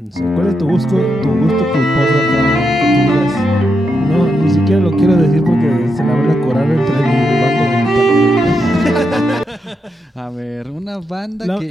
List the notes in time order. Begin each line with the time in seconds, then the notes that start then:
0.16 F2 C4
0.43 F4
0.69 C3 A3
0.96 G3 A4
1.22 F2 A3 C4
1.49 C4 A4
1.74 C3 C4 E4
2.01 A4
2.28 D2 C4
2.55 F4
2.81 C2 D4
3.08 D4 F4
3.35 G2 A#3 C4
3.61 A#3 G4
3.88 C2 C4
4.15 G4
4.41 G2 D4
4.67 G4
4.93 C2 D4
5.20 G4
5.46 A#2 A#3
5.72 F4
5.98 D3 A3
6.20 A#3
6.25 A3 G4
6.50 A#2 A#3
6.78 D4 G4
7.03 D3 A#3 F4
7.29 G4
7.56 A#2 A#3
7.83 F4 G4
8.09 A#2 D4
8.35 F4
8.61 F2 A#3 E4
8.88 D4 A4
9.14 A#2 D4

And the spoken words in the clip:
O sea, ¿cuál es tu gusto, tu gusto culposo acá que tú digas no, ni siquiera lo quiero decir porque se la van a curar entre mi banda de metaleros, güey. A ver, una banda La, que...